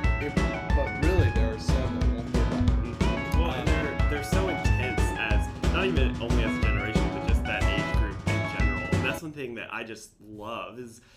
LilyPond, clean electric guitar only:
\new Staff \with { instrumentName = "Clean electric guitar" } { \time 4/4 \key a \major \tempo 4 = 182 << { e''8 fis''8 e''8 fis''8 a''8 fis''8 a''8 gis''8~ | gis''2~ gis''8 r4. | r4 b'8 cis''8 b'8 cis''8 c''8 cis''8 | e''8 fis''8 e''8 fis''8 a''8 fis''8 a''8 gis''8~ |
gis''2~ gis''8 r4 cis''8 | e''8 fis''2 fis''8 e''8 e''8 | r1 | } \\ { r1 | r1 | r1 | r1 |
r1 | r2. r8 b'8~ | b'8 r8 cis''8 cis''8 e''4. r8 | } >> }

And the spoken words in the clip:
if, but really, there are some that won't give up. hmm Well, Um, and they're they're so intense as not even only as a generation, but just that age group in general. And that's one thing that I just love is,